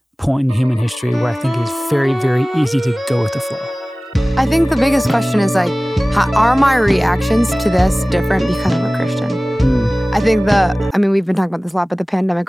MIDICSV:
0, 0, Header, 1, 7, 480
1, 0, Start_track
1, 0, Key_signature, 2, "minor"
1, 0, Tempo, 606673
1, 392, Time_signature, 12, 3, 24, 8
1, 8630, End_track
2, 0, Start_track
2, 0, Title_t, "Tenor saxophone"
2, 0, Program_c, 0, 66
2, 894, Note_on_c, 0, 62, 61
2, 1117, Note_off_c, 0, 62, 0
2, 1140, Note_on_c, 0, 64, 63
2, 1594, Note_off_c, 0, 64, 0
2, 1612, Note_on_c, 0, 66, 68
2, 2099, Note_on_c, 0, 70, 67
2, 2111, Note_off_c, 0, 66, 0
2, 2352, Note_on_c, 0, 73, 70
2, 2364, Note_off_c, 0, 70, 0
2, 3267, Note_off_c, 0, 73, 0
2, 3783, Note_on_c, 0, 74, 80
2, 4030, Note_on_c, 0, 76, 67
2, 4041, Note_off_c, 0, 74, 0
2, 4259, Note_on_c, 0, 74, 69
2, 4271, Note_off_c, 0, 76, 0
2, 4488, Note_on_c, 0, 69, 75
2, 4500, Note_off_c, 0, 74, 0
2, 4715, Note_off_c, 0, 69, 0
2, 4746, Note_on_c, 0, 74, 80
2, 4964, Note_off_c, 0, 74, 0
2, 5003, Note_on_c, 0, 76, 68
2, 5213, Note_off_c, 0, 76, 0
2, 5237, Note_on_c, 0, 74, 59
2, 5450, Note_off_c, 0, 74, 0
2, 5478, Note_on_c, 0, 69, 66
2, 5690, Note_off_c, 0, 69, 0
2, 5704, Note_on_c, 0, 74, 77
2, 5923, Note_off_c, 0, 74, 0
2, 5946, Note_on_c, 0, 76, 70
2, 6180, Note_on_c, 0, 74, 71
2, 6192, Note_off_c, 0, 76, 0
2, 6424, Note_on_c, 0, 69, 64
2, 6436, Note_off_c, 0, 74, 0
2, 6642, Note_off_c, 0, 69, 0
2, 6650, Note_on_c, 0, 74, 73
2, 6888, Note_on_c, 0, 76, 66
2, 6900, Note_off_c, 0, 74, 0
2, 7158, Note_on_c, 0, 74, 66
2, 7169, Note_off_c, 0, 76, 0
2, 7378, Note_on_c, 0, 69, 77
2, 7390, Note_off_c, 0, 74, 0
2, 7615, Note_on_c, 0, 71, 75
2, 7627, Note_off_c, 0, 69, 0
2, 8068, Note_off_c, 0, 71, 0
2, 8630, End_track
3, 0, Start_track
3, 0, Title_t, "Upright piano"
3, 0, Program_c, 1, 0
3, 8066, Note_on_c, 1, 74, 79
3, 8300, Note_off_c, 1, 74, 0
3, 8305, Note_on_c, 1, 71, 72
3, 8540, Note_off_c, 1, 71, 0
3, 8541, Note_on_c, 1, 69, 74
3, 8630, Note_off_c, 1, 69, 0
3, 8630, End_track
4, 0, Start_track
4, 0, Title_t, "Tine electric piano"
4, 0, Program_c, 2, 4
4, 3291, Note_on_c, 2, 62, 60
4, 3295, Note_on_c, 2, 69, 58
4, 3309, Note_on_c, 2, 73, 73
4, 3464, Note_off_c, 2, 62, 0
4, 3466, Note_off_c, 2, 69, 0
4, 3473, Note_off_c, 2, 73, 0
4, 3521, Note_on_c, 2, 62, 58
4, 3534, Note_on_c, 2, 69, 51
4, 3536, Note_on_c, 2, 73, 62
4, 3699, Note_off_c, 2, 62, 0
4, 3706, Note_off_c, 2, 69, 0
4, 3707, Note_off_c, 2, 73, 0
4, 3769, Note_on_c, 2, 62, 49
4, 3778, Note_on_c, 2, 69, 45
4, 3782, Note_on_c, 2, 73, 53
4, 3943, Note_off_c, 2, 62, 0
4, 3948, Note_off_c, 2, 69, 0
4, 3950, Note_off_c, 2, 73, 0
4, 3999, Note_on_c, 2, 62, 48
4, 4001, Note_on_c, 2, 69, 41
4, 4011, Note_on_c, 2, 73, 50
4, 4178, Note_off_c, 2, 62, 0
4, 4179, Note_off_c, 2, 69, 0
4, 4184, Note_off_c, 2, 73, 0
4, 4235, Note_on_c, 2, 62, 50
4, 4245, Note_on_c, 2, 69, 43
4, 4254, Note_on_c, 2, 73, 53
4, 4416, Note_off_c, 2, 62, 0
4, 4421, Note_off_c, 2, 69, 0
4, 4426, Note_off_c, 2, 73, 0
4, 4481, Note_on_c, 2, 62, 47
4, 4485, Note_on_c, 2, 69, 44
4, 4497, Note_on_c, 2, 73, 47
4, 4659, Note_off_c, 2, 62, 0
4, 4661, Note_off_c, 2, 69, 0
4, 4667, Note_off_c, 2, 73, 0
4, 4719, Note_on_c, 2, 62, 46
4, 4724, Note_on_c, 2, 69, 45
4, 4729, Note_on_c, 2, 73, 51
4, 4898, Note_off_c, 2, 62, 0
4, 4901, Note_off_c, 2, 69, 0
4, 4903, Note_off_c, 2, 73, 0
4, 4961, Note_on_c, 2, 62, 48
4, 4966, Note_on_c, 2, 69, 47
4, 4977, Note_on_c, 2, 73, 59
4, 5139, Note_off_c, 2, 62, 0
4, 5141, Note_off_c, 2, 69, 0
4, 5147, Note_off_c, 2, 73, 0
4, 5197, Note_on_c, 2, 62, 49
4, 5203, Note_on_c, 2, 69, 42
4, 5206, Note_on_c, 2, 73, 50
4, 5377, Note_off_c, 2, 62, 0
4, 5379, Note_off_c, 2, 69, 0
4, 5381, Note_off_c, 2, 73, 0
4, 5439, Note_on_c, 2, 62, 49
4, 5446, Note_on_c, 2, 69, 40
4, 5453, Note_on_c, 2, 74, 53
4, 5618, Note_off_c, 2, 62, 0
4, 5621, Note_off_c, 2, 69, 0
4, 5624, Note_off_c, 2, 74, 0
4, 5686, Note_on_c, 2, 62, 49
4, 5689, Note_on_c, 2, 69, 45
4, 5699, Note_on_c, 2, 73, 54
4, 5861, Note_off_c, 2, 62, 0
4, 5862, Note_off_c, 2, 69, 0
4, 5867, Note_off_c, 2, 73, 0
4, 5924, Note_on_c, 2, 62, 50
4, 5924, Note_on_c, 2, 69, 44
4, 5932, Note_on_c, 2, 73, 55
4, 6100, Note_off_c, 2, 62, 0
4, 6100, Note_off_c, 2, 69, 0
4, 6104, Note_off_c, 2, 73, 0
4, 6155, Note_on_c, 2, 62, 55
4, 6165, Note_on_c, 2, 69, 54
4, 6174, Note_on_c, 2, 73, 67
4, 6335, Note_off_c, 2, 62, 0
4, 6340, Note_off_c, 2, 69, 0
4, 6344, Note_off_c, 2, 73, 0
4, 6404, Note_on_c, 2, 62, 45
4, 6414, Note_on_c, 2, 69, 42
4, 6424, Note_on_c, 2, 73, 53
4, 6579, Note_off_c, 2, 62, 0
4, 6584, Note_off_c, 2, 69, 0
4, 6589, Note_off_c, 2, 73, 0
4, 6629, Note_on_c, 2, 62, 53
4, 6640, Note_on_c, 2, 69, 46
4, 6645, Note_on_c, 2, 73, 58
4, 6811, Note_off_c, 2, 62, 0
4, 6817, Note_off_c, 2, 69, 0
4, 6819, Note_off_c, 2, 73, 0
4, 6877, Note_on_c, 2, 62, 46
4, 6883, Note_on_c, 2, 69, 48
4, 6889, Note_on_c, 2, 73, 57
4, 7055, Note_off_c, 2, 62, 0
4, 7058, Note_off_c, 2, 69, 0
4, 7061, Note_off_c, 2, 73, 0
4, 7113, Note_on_c, 2, 62, 51
4, 7118, Note_on_c, 2, 69, 47
4, 7128, Note_on_c, 2, 73, 59
4, 7293, Note_off_c, 2, 62, 0
4, 7295, Note_off_c, 2, 69, 0
4, 7300, Note_off_c, 2, 73, 0
4, 7353, Note_on_c, 2, 62, 50
4, 7361, Note_on_c, 2, 69, 42
4, 7367, Note_on_c, 2, 73, 53
4, 7532, Note_off_c, 2, 62, 0
4, 7536, Note_off_c, 2, 69, 0
4, 7539, Note_off_c, 2, 73, 0
4, 7597, Note_on_c, 2, 62, 45
4, 7602, Note_on_c, 2, 69, 47
4, 7609, Note_on_c, 2, 73, 55
4, 7774, Note_off_c, 2, 62, 0
4, 7777, Note_off_c, 2, 69, 0
4, 7780, Note_off_c, 2, 73, 0
4, 7840, Note_on_c, 2, 62, 50
4, 7851, Note_on_c, 2, 69, 49
4, 7851, Note_on_c, 2, 73, 58
4, 8015, Note_off_c, 2, 62, 0
4, 8021, Note_off_c, 2, 69, 0
4, 8021, Note_off_c, 2, 73, 0
4, 8079, Note_on_c, 2, 62, 51
4, 8084, Note_on_c, 2, 69, 44
4, 8091, Note_on_c, 2, 73, 57
4, 8254, Note_off_c, 2, 62, 0
4, 8257, Note_off_c, 2, 69, 0
4, 8260, Note_off_c, 2, 73, 0
4, 8310, Note_on_c, 2, 62, 58
4, 8319, Note_on_c, 2, 69, 53
4, 8320, Note_on_c, 2, 73, 63
4, 8489, Note_off_c, 2, 62, 0
4, 8494, Note_off_c, 2, 69, 0
4, 8494, Note_off_c, 2, 73, 0
4, 8547, Note_on_c, 2, 62, 59
4, 8552, Note_on_c, 2, 69, 55
4, 8563, Note_on_c, 2, 73, 64
4, 8630, Note_off_c, 2, 62, 0
4, 8630, Note_off_c, 2, 69, 0
4, 8630, Note_off_c, 2, 73, 0
4, 8630, End_track
5, 0, Start_track
5, 0, Title_t, "Tonewheel organ"
5, 0, Program_c, 3, 16
5, 388, Note_on_c, 3, 72, 47
5, 388, Note_on_c, 3, 74, 46
5, 396, Note_on_c, 3, 70, 45
5, 397, Note_on_c, 3, 63, 48
5, 626, Note_on_c, 3, 73, 47
5, 629, Note_on_c, 3, 71, 50
5, 630, Note_off_c, 3, 72, 0
5, 631, Note_off_c, 3, 74, 0
5, 631, Note_on_c, 3, 62, 48
5, 631, Note_on_c, 3, 69, 46
5, 635, Note_off_c, 3, 63, 0
5, 635, Note_off_c, 3, 70, 0
5, 1820, Note_off_c, 3, 73, 0
5, 1822, Note_off_c, 3, 71, 0
5, 1823, Note_off_c, 3, 62, 0
5, 1823, Note_off_c, 3, 69, 0
5, 1841, Note_on_c, 3, 64, 54
5, 1846, Note_on_c, 3, 66, 52
5, 1851, Note_on_c, 3, 70, 57
5, 3266, Note_off_c, 3, 64, 0
5, 3268, Note_off_c, 3, 66, 0
5, 3271, Note_off_c, 3, 70, 0
5, 3293, Note_on_c, 3, 62, 57
5, 3294, Note_on_c, 3, 71, 60
5, 3301, Note_on_c, 3, 69, 59
5, 6134, Note_off_c, 3, 62, 0
5, 6135, Note_off_c, 3, 71, 0
5, 6139, Note_off_c, 3, 69, 0
5, 6167, Note_on_c, 3, 60, 53
5, 6167, Note_on_c, 3, 70, 57
5, 6168, Note_on_c, 3, 63, 57
5, 6397, Note_on_c, 3, 59, 59
5, 6400, Note_off_c, 3, 70, 0
5, 6401, Note_off_c, 3, 60, 0
5, 6401, Note_off_c, 3, 63, 0
5, 6403, Note_on_c, 3, 62, 56
5, 6405, Note_on_c, 3, 69, 55
5, 8630, Note_off_c, 3, 59, 0
5, 8630, Note_off_c, 3, 62, 0
5, 8630, Note_off_c, 3, 69, 0
5, 8630, End_track
6, 0, Start_track
6, 0, Title_t, "Fingered electric bass"
6, 0, Program_c, 4, 33
6, 3282, Note_on_c, 4, 35, 77
6, 3968, Note_off_c, 4, 35, 0
6, 3994, Note_on_c, 4, 47, 77
6, 4684, Note_off_c, 4, 47, 0
6, 4719, Note_on_c, 4, 35, 70
6, 5406, Note_off_c, 4, 35, 0
6, 5430, Note_on_c, 4, 35, 86
6, 6121, Note_off_c, 4, 35, 0
6, 6160, Note_on_c, 4, 35, 85
6, 6844, Note_off_c, 4, 35, 0
6, 6863, Note_on_c, 4, 47, 80
6, 7555, Note_off_c, 4, 47, 0
6, 7591, Note_on_c, 4, 35, 78
6, 8278, Note_off_c, 4, 35, 0
6, 8312, Note_on_c, 4, 35, 91
6, 8630, Note_off_c, 4, 35, 0
6, 8630, End_track
7, 0, Start_track
7, 0, Title_t, "Drums"
7, 3286, Note_on_c, 9, 42, 69
7, 3286, Note_on_c, 9, 49, 85
7, 3287, Note_on_c, 9, 36, 102
7, 3365, Note_off_c, 9, 42, 0
7, 3365, Note_off_c, 9, 49, 0
7, 3366, Note_off_c, 9, 36, 0
7, 3769, Note_on_c, 9, 42, 53
7, 3848, Note_off_c, 9, 42, 0
7, 4013, Note_on_c, 9, 42, 69
7, 4033, Note_on_c, 9, 38, 97
7, 4092, Note_off_c, 9, 42, 0
7, 4112, Note_off_c, 9, 38, 0
7, 4484, Note_on_c, 9, 42, 57
7, 4563, Note_off_c, 9, 42, 0
7, 4724, Note_on_c, 9, 36, 69
7, 4724, Note_on_c, 9, 42, 71
7, 4803, Note_off_c, 9, 36, 0
7, 4803, Note_off_c, 9, 42, 0
7, 5203, Note_on_c, 9, 42, 59
7, 5223, Note_on_c, 9, 38, 29
7, 5282, Note_off_c, 9, 42, 0
7, 5302, Note_off_c, 9, 38, 0
7, 5443, Note_on_c, 9, 42, 71
7, 5463, Note_on_c, 9, 38, 91
7, 5522, Note_off_c, 9, 42, 0
7, 5542, Note_off_c, 9, 38, 0
7, 5923, Note_on_c, 9, 42, 50
7, 5943, Note_on_c, 9, 38, 27
7, 6002, Note_off_c, 9, 42, 0
7, 6022, Note_off_c, 9, 38, 0
7, 6161, Note_on_c, 9, 36, 102
7, 6162, Note_on_c, 9, 42, 72
7, 6240, Note_off_c, 9, 36, 0
7, 6241, Note_off_c, 9, 42, 0
7, 6638, Note_on_c, 9, 42, 52
7, 6717, Note_off_c, 9, 42, 0
7, 6881, Note_on_c, 9, 42, 73
7, 6900, Note_on_c, 9, 38, 86
7, 6960, Note_off_c, 9, 42, 0
7, 6980, Note_off_c, 9, 38, 0
7, 7356, Note_on_c, 9, 42, 57
7, 7435, Note_off_c, 9, 42, 0
7, 7593, Note_on_c, 9, 36, 72
7, 7594, Note_on_c, 9, 42, 70
7, 7672, Note_off_c, 9, 36, 0
7, 7673, Note_off_c, 9, 42, 0
7, 8070, Note_on_c, 9, 42, 51
7, 8090, Note_on_c, 9, 38, 29
7, 8150, Note_off_c, 9, 42, 0
7, 8169, Note_off_c, 9, 38, 0
7, 8302, Note_on_c, 9, 42, 70
7, 8322, Note_on_c, 9, 38, 97
7, 8381, Note_off_c, 9, 42, 0
7, 8401, Note_off_c, 9, 38, 0
7, 8630, End_track
0, 0, End_of_file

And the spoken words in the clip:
point in human history where I think it is very, very easy to go with the flow. I think the biggest question is like, how, are my reactions to this different because I'm a Christian? Mm. I think the, I mean, we've been talking about this a lot, but the pandemic